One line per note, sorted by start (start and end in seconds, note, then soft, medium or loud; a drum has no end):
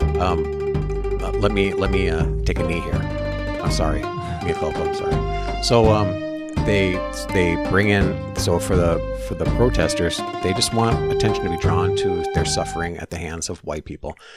0.00 0.76 D2 medium
0.00 0.07 G4 medium
0.00 frame drum medium
0.00 darbuka dum medium
0.08 0.13 G4 medium
0.15 0.20 G4 medium
0.21 0.28 G4 medium
0.21 darbuka ka soft
0.29 0.37 G4 medium
0.38 0.43 G4 medium
0.38 darbuka ka soft
0.44 0.51 G4 medium
0.52 0.59 G4 medium
0.58 0.65 G4 medium
0.58 darbuka ka soft
0.67 0.74 G4 soft
0.74 1.59 G1 medium
0.74 0.81 G4 medium
0.74 frame drum medium
0.74 darbuka dum medium
0.82 0.88 G4 medium
0.89 0.94 G4 medium
0.95 1.03 G4 soft
1.04 1.10 G4 medium
1.11 1.18 G4 medium
1.19 1.25 G4 medium
1.27 1.32 G4 medium
1.33 1.41 G4 medium
1.42 1.48 G4 medium
1.48 1.55 G4 medium
1.48 darbuka ka soft
1.56 1.63 G4 medium
1.65 1.70 G4 medium
1.65 darbuka ka soft
1.71 1.77 G4 medium
1.78 1.84 G4 medium
1.84 2.17 A#1 medium
1.84 1.91 G4 medium
1.84 darbuka tek medium
1.93 2.01 G4 medium
2.03 darbuka ka soft
2.20 2.53 A1 medium
2.20 frame drum medium
2.20 darbuka dum medium
2.39 darbuka ka soft
2.56 2.89 G1 medium
2.56 2.65 C4 medium
2.56 2.70 C5 medium
2.56 darbuka tek medium
2.56 frame drum medium
2.64 2.71 A#3 medium
2.71 2.95 C4 medium
2.71 2.92 C5 medium
2.75 darbuka ka soft
2.93 3.49 G1 medium
2.93 3.01 D4 medium
2.93 3.59 D5 medium
2.93 riq soft
2.93 frame drum medium
2.93 darbuka dum medium
3.02 3.09 D4 medium
3.10 3.17 D4 medium
3.10 riq soft
3.18 3.24 D4 medium
3.25 3.31 D4 medium
3.32 3.37 D4 medium
3.39 3.46 D4 medium
3.47 3.53 D4 medium
3.47 riq soft
3.54 3.59 D4 medium
3.59 3.66 F4 medium
3.59 3.66 F5 medium
3.65 3.94 G1 medium
3.65 4.03 D#4 medium
3.65 4.02 D#5 medium
3.65 riq medium
3.65 frame drum medium
3.65 darbuka dum medium
4.03 4.40 F4 medium
4.03 4.39 F5 medium
4.21 riq soft
4.38 4.47 G4 medium
4.38 5.11 G5 medium
4.48 4.54 G4 medium
4.56 4.61 G4 medium
4.56 riq soft
4.56 darbuka ka soft
4.62 4.69 G4 medium
4.71 4.77 G4 medium
4.71 riq medium
4.76 4.84 G4 medium
4.76 darbuka tek medium
4.76 frame drum medium
4.85 4.92 G4 medium
4.93 4.98 G4 medium
4.93 riq soft
4.93 darbuka ka soft
4.99 5.06 G4 medium
5.11 5.68 G1 medium
5.11 5.81 F4 loud
5.11 5.84 F5 loud
5.11 riq medium
5.11 darbuka dum medium
5.11 frame drum medium
5.47 riq soft
5.47 darbuka tek medium
5.47 frame drum medium
5.66 riq soft
5.83 6.12 G2 medium
5.83 6.56 D#4 medium
5.83 6.45 D#5 medium
5.83 riq medium
5.83 frame drum medium
5.83 darbuka dum loud
6.02 riq soft
6.38 riq soft
6.51 6.57 D#5 medium
6.56 7.69 G1 medium
6.56 6.93 D4 medium
6.56 7.29 D5 medium
6.56 riq medium
6.56 frame drum medium
6.56 darbuka dum medium
6.94 7.29 C4 medium
7.12 riq soft
7.29 7.64 D4 medium
7.29 7.98 D5 medium
7.48 riq soft
7.48 darbuka ka soft
7.65 8.00 C4 medium
7.65 riq medium
7.65 darbuka tek medium
7.84 riq soft
7.84 darbuka ka soft
8.01 8.29 G2 loud
8.01 8.36 C4 medium
8.01 8.38 C5 medium
8.01 riq medium
8.01 frame drum loud
8.01 darbuka dum medium
8.20 riq soft
8.37 8.66 G2 medium
8.37 9.50 C4 medium
8.37 9.43 C5 medium
8.37 riq medium
8.37 frame drum medium
8.58 riq soft
8.73 9.29 G1 medium
8.73 riq soft
8.73 frame drum loud
8.73 darbuka dum medium
8.93 riq soft
8.93 darbuka ka soft
9.28 riq soft
9.45 9.75 G1 medium
9.45 9.82 D4 medium
9.45 10.19 D5 medium
9.45 riq medium
9.45 frame drum medium
9.45 darbuka dum medium
9.83 10.18 D#4 medium
10.02 riq soft
10.18 10.26 F4 medium
10.18 10.92 F5 medium
10.27 10.32 F4 medium
10.33 10.40 F4 medium
10.38 10.47 F4 soft
10.38 riq soft
10.38 darbuka ka soft
10.48 10.55 F4 medium
10.56 10.62 F4 medium
10.56 darbuka tek medium
10.56 frame drum medium
10.63 10.70 F4 medium
10.71 10.78 F4 medium
10.71 riq soft
10.71 darbuka ka soft
10.79 10.86 F4 medium
10.91 11.47 G1 medium
10.91 11.28 G4 medium
10.91 11.62 G5 medium
10.91 riq medium
10.91 frame drum medium
10.91 darbuka dum medium
11.11 riq soft
11.28 11.63 F4 medium
11.28 riq soft
11.28 darbuka tek medium
11.28 frame drum medium
11.47 riq soft
11.63 11.92 G2 medium
11.63 12.88 G4 medium
11.63 12.88 G5 medium
11.63 riq medium
11.63 darbuka dum medium
11.63 frame drum medium
11.84 riq soft
12.01 riq soft
12.01 darbuka ka soft
12.19 riq soft
12.19 darbuka ka soft
12.36 12.88 G1 medium
12.36 riq medium
12.36 darbuka dum medium
12.36 frame drum medium